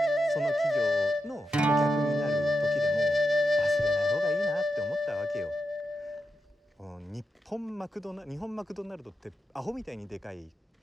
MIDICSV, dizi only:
0, 0, Header, 1, 2, 480
1, 0, Start_track
1, 0, Tempo, 878477
1, 389, Tempo, 938967
1, 869, Time_signature, 4, 2, 24, 8
1, 2309, Tempo, 956938
1, 5378, End_track
2, 0, Start_track
2, 0, Title_t, "Dizi"
2, 0, Program_c, 0, 73
2, 40, Note_on_c, 0, 74, 65
2, 94, Note_on_c, 0, 76, 60
2, 102, Note_off_c, 0, 74, 0
2, 156, Note_on_c, 0, 74, 65
2, 164, Note_off_c, 0, 76, 0
2, 218, Note_on_c, 0, 76, 57
2, 227, Note_off_c, 0, 74, 0
2, 265, Note_on_c, 0, 74, 60
2, 274, Note_off_c, 0, 76, 0
2, 322, Note_on_c, 0, 76, 60
2, 330, Note_off_c, 0, 74, 0
2, 385, Note_on_c, 0, 74, 70
2, 392, Note_off_c, 0, 76, 0
2, 631, Note_off_c, 0, 74, 0
2, 884, Note_on_c, 0, 74, 68
2, 3176, Note_off_c, 0, 74, 0
2, 5378, End_track
0, 0, End_of_file